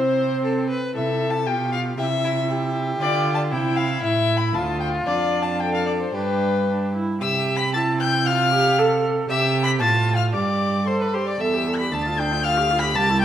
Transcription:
0.00 0.68 C3 medium
0.00 0.68 C4 medium
0.00 0.44 C5 medium
0.00 0.68 C5 loud
0.45 0.69 A4 medium
0.70 0.95 B4 medium
0.95 1.48 C3 medium
0.95 1.43 E4 medium
0.95 1.48 A4 medium
0.95 1.32 E5 loud
1.30 1.48 A5 loud
1.46 1.97 B2 medium
1.46 1.95 F4 medium
1.46 1.97 G4 medium
1.46 1.71 G5 medium
1.72 1.80 F5 loud
1.98 2.98 C3 medium
1.98 2.97 E4 medium
1.98 2.06 G4 medium
1.98 2.73 E5 loud
2.24 2.32 E4 medium
2.50 3.53 G4 medium
3.00 3.53 D3 medium
3.00 3.48 F4 medium
3.00 3.32 D5 loud
3.35 3.41 A5 medium
3.51 4.03 C3 medium
3.51 4.56 E4 medium
3.51 4.02 E4 medium
3.51 3.78 G5 loud
3.77 4.02 F5 loud
4.02 4.56 A2 medium
4.02 4.57 E4 medium
4.02 4.39 E5 loud
4.37 4.56 B5 loud
4.54 5.06 D2 medium
4.54 5.62 F4 medium
4.54 5.06 F4 medium
4.54 4.79 A5 medium
4.80 4.88 G5 loud
5.06 6.10 F2 medium
5.06 6.09 D4 medium
5.06 5.44 D5 loud
5.42 5.61 A5 loud
5.60 6.14 A4 medium
5.60 5.73 G5 loud
5.74 5.86 F5 medium
5.86 5.92 D5 loud
6.01 6.16 C5 medium
6.14 6.99 G2 medium
6.14 6.61 D4 medium
6.14 6.93 G4 medium
6.14 6.95 B4 loud
6.68 6.93 D4 medium
6.94 7.21 E4 medium
7.21 9.25 C3 medium
7.21 7.76 G4 medium
7.21 7.58 E5 medium
7.21 7.54 E6 loud
7.57 7.74 B5 loud
7.57 7.64 B6 loud
7.74 8.28 E4 medium
7.74 8.00 A5 medium
7.74 7.82 A6 medium
8.00 8.28 G5 loud
8.00 8.27 G6 loud
8.26 8.52 F4 loud
8.26 9.04 F5 medium
8.26 9.03 F6 loud
8.52 8.80 G4 loud
8.78 9.29 A4 medium
9.29 9.82 C3 medium
9.29 9.82 G4 medium
9.29 9.61 E5 loud
9.29 9.62 E6 loud
9.63 9.70 B5 loud
9.63 9.71 B6 loud
9.80 10.34 A2 medium
9.80 10.35 F4 medium
9.80 10.17 A5 medium
9.80 10.15 A6 loud
10.15 10.32 F5 medium
10.15 10.23 F6 loud
10.33 11.19 G2 medium
10.33 10.81 G4 medium
10.33 10.89 D5 medium
10.33 10.88 D6 loud
10.86 11.15 A4 medium
10.86 11.02 C5 medium
10.86 11.00 C6 medium
11.01 11.15 B4 medium
11.01 11.15 B5 medium
11.14 11.39 G4 medium
11.14 11.26 C5 medium
11.14 11.29 C6 medium
11.27 11.42 D5 medium
11.27 11.39 D6 medium
11.39 11.93 E2 medium
11.39 11.55 A4 medium
11.39 11.75 E5 medium
11.39 11.77 E6 loud
11.53 11.68 G4 medium
11.67 11.82 A4 medium
11.75 11.95 B5 medium
11.75 11.93 B6 loud
11.80 11.93 G4 medium
11.92 12.96 D2 medium
11.92 12.08 D4 medium
11.92 12.20 A5 medium
11.92 12.20 A6 loud
12.06 12.20 F4 medium
12.18 12.33 D4 medium
12.18 12.46 G5 medium
12.18 12.45 G6 loud
12.31 12.44 F4 medium
12.43 12.58 F4 medium
12.43 12.80 F5 loud
12.43 12.80 F6 loud
12.57 12.72 G4 medium
12.70 12.84 F4 medium
12.79 12.95 G4 medium
12.79 12.97 B5 loud
12.79 12.97 B6 loud
12.95 13.25 C2 medium
12.95 13.10 G4 medium
12.95 13.20 A5 loud
12.95 13.21 A6 loud
13.09 13.23 E4 medium
13.21 13.25 G4 loud
13.21 13.25 G5 loud
13.21 13.25 G6 loud

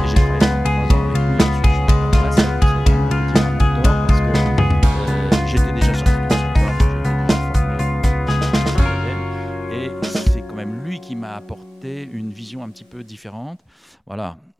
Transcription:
0.00 0.12 C#2 loud
0.00 0.89 C#3 medium
0.00 1.88 G#3 medium
0.00 0.41 B3 medium
0.00 0.16 F4 medium
0.00 0.65 G#4 medium
0.16 0.36 C#2 loud
0.16 1.14 F4 medium
0.16 kick loud
0.16 snare soft
0.16 ride medium
0.40 0.61 C#2 loud
0.40 1.39 B3 medium
0.40 snare loud
0.40 ride medium
0.65 0.85 C#2 loud
0.65 1.63 G#4 medium
0.65 ride medium
0.90 1.10 C#2 loud
0.90 2.85 C#3 medium
0.90 kick loud
0.90 ride medium
1.14 1.34 C#2 medium
1.14 2.13 F4 medium
1.14 ride medium
1.39 1.59 C#2 loud
1.39 2.37 B3 medium
1.39 snare loud
1.39 ride medium
1.64 1.84 C#2 loud
1.64 2.61 G#4 medium
1.64 kick loud
1.64 ride medium
1.88 2.08 C#2 loud
1.88 3.85 G#3 medium
1.88 kick loud
1.88 ride medium
2.13 2.33 C#2 loud
2.13 3.11 F4 medium
2.13 kick medium
2.13 snare soft
2.13 ride medium
2.37 2.57 C#2 loud
2.37 3.35 B3 medium
2.37 snare loud
2.37 ride medium
2.62 2.82 C#2 loud
2.62 3.60 G#4 medium
2.62 kick loud
2.62 ride medium
2.86 3.06 C#2 loud
2.86 4.82 C#3 medium
2.86 kick loud
2.86 ride medium
3.10 3.31 C#2 medium
3.10 4.09 F4 medium
3.10 ride medium
3.35 3.55 C#2 medium
3.35 4.34 B3 medium
3.35 snare loud
3.35 ride medium
3.60 3.80 C#2 medium
3.60 4.58 G#4 medium
3.60 kick loud
3.60 ride medium
3.84 4.04 C#2 loud
3.84 7.35 G#3 medium
3.84 kick medium
3.84 ride medium
4.09 4.29 C#2 loud
4.09 5.11 F4 medium
4.09 kick loud
4.09 ride medium
4.33 4.54 C#2 loud
4.33 5.08 B3 medium
4.33 snare medium
4.46 high tom medium
4.58 4.78 C#2 loud
4.58 6.31 G#4 medium
4.58 mid tom loud
4.70 floor tom loud
4.83 5.03 C#2 medium
4.83 6.79 C#3 medium
4.83 kick loud
4.83 crash medium
5.07 5.28 C#2 medium
5.07 5.56 B3 medium
5.07 closed hi-hat medium
5.32 5.52 C#2 loud
5.32 5.81 F4 medium
5.32 snare loud
5.32 closed hi-hat medium
5.57 5.77 C#2 medium
5.57 6.05 B3 medium
5.57 kick medium
5.57 closed hi-hat medium
5.81 6.01 C#2 medium
5.81 5.94 D#4 medium
5.81 kick medium
5.81 closed hi-hat medium
5.94 6.55 F4 soft
6.06 6.26 C#2 medium
6.06 7.04 B3 medium
6.06 kick medium
6.06 snare soft
6.06 closed hi-hat medium
6.30 6.51 C#2 loud
6.30 8.27 G#4 medium
6.30 snare loud
6.30 closed hi-hat medium
6.55 6.76 C#2 medium
6.55 6.68 D#4 soft
6.55 kick loud
6.55 open hi-hat medium
6.68 7.29 F4 soft
6.80 7.00 C#2 medium
6.80 8.78 C#3 medium
6.80 kick loud
6.80 closed hi-hat medium
7.05 7.25 C#2 medium
7.05 7.53 B3 medium
7.05 closed hi-hat medium
7.29 7.50 C#2 medium
7.29 7.79 F4 medium
7.29 snare loud
7.29 closed hi-hat medium
7.54 7.75 C#2 medium
7.54 8.03 B3 medium
7.54 kick medium
7.54 closed hi-hat medium
7.79 7.99 C#2 medium
7.79 8.53 F4 medium
7.79 closed hi-hat medium
8.03 8.24 C#2 medium
8.03 8.79 B3 soft
8.03 kick medium
8.03 snare soft
8.03 closed hi-hat medium
8.28 8.49 C#2 medium
8.28 8.83 G#4 medium
8.28 snare soft
8.41 snare medium
8.53 8.73 C#2 medium
8.53 8.82 F4 soft
8.53 snare medium
8.66 snare medium
8.75 13.03 F#1 medium
8.75 13.05 F#3 medium
8.75 kick medium
8.75 crash medium
8.79 13.09 C#4 medium
8.79 13.12 F4 medium
8.86 13.15 A#4 medium
10.02 snare medium
10.15 snare medium
10.27 kick medium

